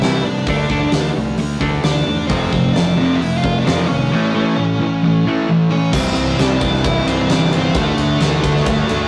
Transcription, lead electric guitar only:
0.00 0.23 E4 medium
0.00 0.22 E5 loud
0.25 1.13 D4 medium
0.25 1.12 D5 medium
1.84 2.28 D4 medium
1.84 2.27 D5 medium
2.27 2.72 C4 medium
2.27 2.73 C5 medium
2.73 3.19 D4 medium
2.73 3.21 D5 medium
3.16 3.37 E5 loud
3.21 3.42 E4 medium
3.37 3.59 F5 loud
3.43 3.64 F4 medium
3.60 3.87 D5 medium
3.64 3.87 D4 medium
3.84 5.44 C#4 medium
3.84 5.42 C#5 medium
5.71 5.92 C#4 medium
5.71 5.94 C#5 medium
5.94 6.36 C4 medium
5.94 6.41 C5 loud
6.39 6.82 D4 medium
6.39 6.84 D5 medium
6.84 7.06 E4 medium
6.84 7.08 E5 loud
7.07 7.29 C4 medium
7.07 7.32 C5 medium
7.30 7.52 D4 medium
7.30 7.54 D5 loud
7.55 7.76 C4 medium
7.55 7.76 C5 medium
7.79 8.20 A3 medium
7.79 8.22 A4 medium
8.22 9.08 A3 medium
8.22 9.08 A4 medium

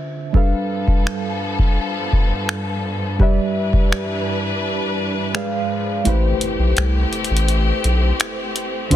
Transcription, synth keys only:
0.00 0.30 D3 medium
0.00 0.30 D4 medium
0.00 0.34 F4 medium
0.00 0.31 C5 medium
0.00 0.32 E5 medium
0.33 3.15 G3 medium
0.33 3.16 D4 medium
0.33 3.16 A4 medium
0.33 3.17 B4 medium
0.37 3.17 F5 medium
3.19 5.30 G3 medium
3.19 5.30 G4 medium
3.19 5.31 B4 medium
3.19 5.31 D5 medium
3.19 5.32 E5 medium
5.34 6.06 G#3 medium
5.34 6.06 G#4 medium
5.34 6.06 B4 medium
5.34 6.06 D5 medium
5.34 6.07 F5 medium
6.04 8.87 A3 medium
6.04 8.87 E4 medium
6.04 8.88 G4 medium
6.04 8.88 B4 medium
6.04 8.89 C5 medium
8.90 8.96 D3 medium
8.90 8.96 D4 medium
8.90 8.96 F4 medium

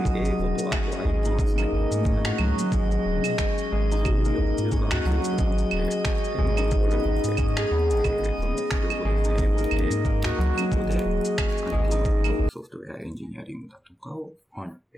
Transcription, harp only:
0.00 0.10 F#3 loud
0.00 1.58 A#3 medium
0.00 0.72 C#4 medium
0.00 1.25 D#4 medium
0.00 2.01 F#4 medium
0.05 1.04 G#3 medium
0.72 2.05 C#4 medium
1.05 2.72 G#3 loud
1.25 3.91 D#4 medium
1.59 4.25 A#3 medium
2.05 3.39 C#4 medium
2.25 4.68 F#4 loud
2.39 2.77 F#3 loud
2.73 3.71 G#3 medium
3.39 4.72 C#4 medium
3.72 5.38 G#3 medium
3.92 6.57 D#4 medium
4.25 6.97 A#3 medium
4.72 6.05 C#4 medium
4.91 7.35 F#4 medium
5.06 5.44 F#3 loud
5.39 6.37 G#3 medium
6.05 7.38 C#4 medium
6.38 7.90 G#3 loud
6.57 9.24 D#4 medium
6.91 7.72 B3 medium
7.38 8.71 C#4 medium
7.58 9.85 G#4 medium
7.72 9.64 B3 medium
7.91 8.04 G#3 medium
8.05 9.04 G#3 medium
8.72 11.38 C#4 medium
9.05 10.71 G#3 loud
9.25 11.91 D#4 medium
9.58 10.04 A#3 medium
10.05 12.24 A#3 medium
10.25 12.49 F#4 medium
10.38 10.77 F#3 loud
10.72 11.71 G#3 medium
11.39 12.49 C#4 medium
11.72 12.49 G#3 medium
11.91 12.49 D#4 medium
12.25 12.49 A#3 medium

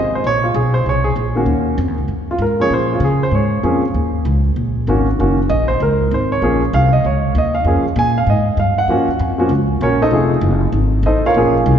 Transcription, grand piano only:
0.00 0.13 D#5 medium
0.15 0.25 C5 medium
0.27 0.44 C#5 loud
0.44 0.55 F4 medium
0.55 0.74 G#4 medium
0.74 0.85 C5 medium
0.89 1.06 C#5 medium
1.04 1.11 G#4 medium
1.35 1.76 D#3 medium
1.35 1.76 A#3 medium
1.35 1.76 C#4 medium
1.35 1.76 F#4 medium
2.31 2.41 F4 medium
2.42 2.60 A#4 medium
2.60 3.00 F3 medium
2.60 3.00 A#3 medium
2.60 3.00 C#4 medium
2.60 3.01 G#4 medium
2.60 2.72 C#5 loud
2.74 2.91 C5 medium
2.93 3.03 F4 medium
3.04 3.22 G#4 medium
3.23 3.33 C5 medium
3.35 4.23 C#5 medium
3.63 3.81 F3 medium
3.63 3.81 A#3 medium
3.63 3.81 C#4 medium
3.63 3.82 G#4 medium
4.88 5.05 D#3 medium
4.88 5.05 A#3 medium
4.88 5.06 C#4 medium
4.88 5.06 F#4 medium
5.19 5.36 D#3 medium
5.19 5.37 A#3 medium
5.19 5.37 C#4 medium
5.19 5.37 F#4 medium
5.50 5.68 D#5 medium
5.68 5.79 C5 medium
5.82 6.10 A#4 medium
6.14 6.32 C5 medium
6.32 6.60 C#5 medium
6.42 6.60 F3 medium
6.42 6.60 A#3 medium
6.42 6.60 C#4 medium
6.42 6.60 G#4 medium
6.74 6.93 F5 loud
6.93 7.04 D#5 medium
7.06 7.34 C#5 medium
7.38 7.55 D#5 medium
7.55 7.83 F5 medium
7.66 7.83 F3 medium
7.66 7.84 A#3 medium
7.66 7.84 C#4 medium
7.66 7.84 G#4 medium
7.99 8.17 G#5 medium
8.18 8.28 F5 medium
8.30 8.57 D#5 medium
8.60 8.78 F5 medium
8.78 9.07 F#5 medium
8.89 9.07 F3 medium
8.89 9.07 A#3 medium
8.89 9.08 C#4 medium
8.89 9.07 F#4 medium
9.38 9.49 F3 medium
9.38 9.50 A#3 medium
9.38 9.50 C#4 medium
9.38 9.50 F#4 medium
9.82 10.01 C#4 medium
9.82 10.01 F#4 medium
9.82 10.01 A#4 medium
9.82 10.01 C#5 medium
10.02 10.11 D#4 medium
10.02 10.30 A4 medium
10.02 10.30 C5 medium
10.02 10.30 D#5 medium
10.12 10.98 F3 medium
10.12 10.98 A3 medium
10.12 10.98 D#4 medium
10.12 10.99 G#4 medium
11.06 11.25 D#4 medium
11.06 11.25 A4 medium
11.06 11.24 C5 medium
11.06 11.24 D#5 medium
11.26 11.54 F4 medium
11.26 11.54 A#4 medium
11.26 11.54 C#5 medium
11.26 11.54 F5 loud
11.36 11.78 F3 medium
11.36 11.78 A#3 medium
11.36 11.78 C#4 medium
11.36 11.78 G#4 medium

